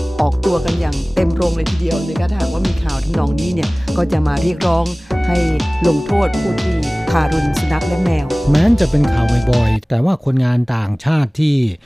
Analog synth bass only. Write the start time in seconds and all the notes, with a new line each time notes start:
0.32 B1
0.57 E1
0.68 E2
0.93 E1
1.17 A1
1.42 A1
1.55 A1
2.40 C2
2.53 G1
3.39 F#1
3.52 F#1
4.25 C#2
4.37 C#2
5.11 B1
5.35 B1
5.48 B1
6.34 D2
6.47 A1
7.32 E1
7.45 E1
8.19 B1
8.43 E1
8.55 E2
8.80 E1
9.04 A1
9.29 A1
9.42 A1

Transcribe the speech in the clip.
ออกตัวกันอย่างเต็มโรงเลยทีเดียวนะคะถ้าหากว่ามีข่าวทำนองนี้เนี่ยก็จะมาเรียกร้องให้ลงโทษผู้ที่ทารุณสุนัขและแมว แม้นจะเป็นข่าวบ่อยๆ แต่ว่าคนงานต่างชาติที่